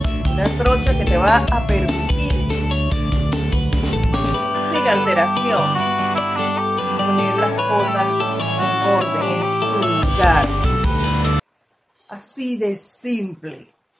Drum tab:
CC |--------------|--------------|--------------|--------------|
RD |--------------|--------------|--------------|--------------|
HH |x-x-x-x-x-x-x-|x-x-x-x-x-x-x-|x-x-x-x-------|--------------|
SD |----o-o-----o-|--o-o-----o---|--o-o---oo--oo|--------------|
BD |o-o---o-o-o---|o-o---o-o-----|o-o---o-o--o--|--------------|

CC |--------------|--------------|--------------|x-------------|
RD |--------------|--------------|--------------|--x-x-x-x-x-x-|
HH |--------------|--------------|--------------|--------------|
SD |--------------|--------------|--------------|--o-o---------|
BD |--------------|--------------|--------------|o-o---o-o-----|